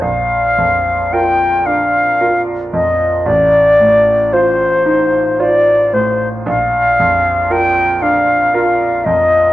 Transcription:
X:1
M:3/4
L:1/8
Q:1/4=56
K:Bb
V:1 name="Flute"
f2 g f2 e | d2 c2 d c | f2 g f2 e |]
V:2 name="Grand piano"
B,,, F,, [FB] D [FB] F,, | A,,, A,, [Fc] E [Fc] A,, | B,,, F,, [FB] D [FB] F,, |]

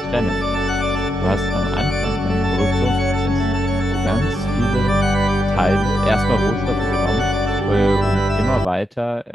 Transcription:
X:1
M:4/4
L:1/16
Q:1/4=111
K:Dlyd
V:1 name="Pipe organ"
F,, A, A d A f d A F,, A, A d A f d A | [K:Glyd] F,, A, A c A f c A C, A, A c A f c A | G,, D G B d f B G D, D G B d f B G | F,, D A d A f d A G,, B, B e B e B E |]
V:2 name="Pipe organ" clef=bass
F,,,8 F,,,8 | [K:Glyd] F,,,16 | G,,,16 | F,,,8 G,,,8 |]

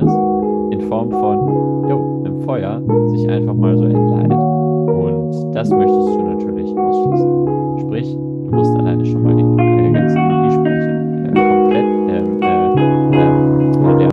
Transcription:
X:1
M:4/4
L:1/16
Q:"Swing 16ths" 1/4=85
K:G#dor
V:1 name="Hollow-body jazz guitar"
F2 G4 F2 G2 G2 z4 | A6 G2 F3 A2 z3 | F2 G4 F2 E2 G2 z4 | G6 E2 D F F2 D2 z2 |
F2 G4 F2 G2 G2 z4 |]
V:2 name="Tine electric piano"
[G,DAB]8 [C,CDEB]8 | [A,,G,=DEA]4 [A,,G,DEA]4 [^D,A,Fce]8 | [G,DFAB]8 [C,CD=E^EB]8 | [A,,A,C=DEG]4 [A,,A,DEG]4 [^D,A,CFe]8 |
[G,DFAB]8 [C,CDEB]2 [C,CDEB]4 [C,CDEA]2 |]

